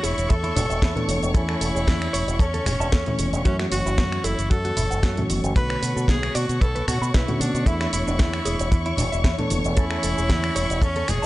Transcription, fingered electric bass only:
0.04 E1
0.17 E1
0.30 E2
0.56 E1
0.70 E1
0.82 E2
1.08 E1
1.23 E1
1.34 E2
1.61 E1
1.75 E1
1.88 E2
2.13 E1
2.27 E1
2.40 E2
2.66 E1
2.80 E1
2.93 E2
3.19 E1
3.33 E1
3.46 F#2
3.72 F#1
3.86 F#1
3.98 F#2
4.24 F#1
4.38 F#1
4.51 F#2
4.77 F#1
4.91 F#1
5.03 F#2
5.30 F#1
5.44 F#1
5.56 B1
5.82 B2
5.97 B2
6.08 B1
6.35 B2
6.49 B2
6.61 B1
6.88 B2
7.01 B2
7.14 B1
7.40 B2
7.54 B2
7.66 E2
7.93 E1
8.08 E1
8.20 E2
8.45 E1
8.60 E1
8.72 E2
8.98 E1
9.13 E1
9.24 E2
9.51 E1
9.65 E1
9.77 E2
10.04 E1
10.18 E1
10.30 E2
10.56 E1
10.70 E1
10.81 E2
11.09 E1

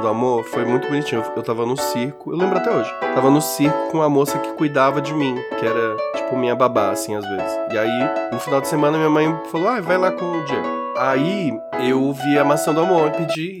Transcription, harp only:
Already playing: B3 E4 C#5
0.38 B4
0.53 A4
0.68 F#4
0.83 A4
2.40 F#5
2.55 E5
2.70 C#5
2.87 E5
3.01 G4 B4
4.58 A4
5.04 C#5
5.20 B4
5.36 A4
5.51 A4
5.67 C#5
5.98 D5
6.14 E5
7.23 F#5
7.39 E5
7.70 E5
7.85 F#5
8.00 E5
8.16 E5
8.32 C#5
8.47 B4
8.78 A4
8.94 C#5
9.56 B4
10.02 D5
10.18 C#5
10.33 B4
10.48 B4
10.64 C#5
10.95 D5
11.11 E5
12.20 F#5
12.36 E5
12.67 E5
12.82 F#5
12.98 E5
13.14 E5
13.29 E5

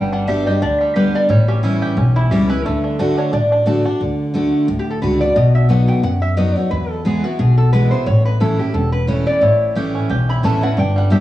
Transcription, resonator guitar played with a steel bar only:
Already playing: G5
0.13 F#5
0.28 E5
0.47 D#5
0.62 D5
0.81 G4
0.96 B4
1.15 D5
1.30 C#5
1.48 G4
2.16 E4
2.31 G4
2.49 B4
2.65 A4
3.18 C#5
3.33 D5
4.79 G4
4.90 A4
5.02 B4
5.21 D5
5.36 D#5
5.55 E5
5.70 F#5
5.88 G5
6.04 F#5
6.22 E5
6.37 D#5
6.56 C#5
6.71 B4
6.90 A4
7.06 G#4
7.24 F#4
7.39 G#4
7.58 A4
7.73 B4
7.91 C5
8.07 C#5
8.25 B4
8.41 A4
8.59 G4
8.74 A4
8.93 B4
9.09 C#5
9.27 D5
9.43 C#5
10.30 B5
10.45 A5
10.63 F#5
10.79 G5
10.98 F#5
11.12 E5

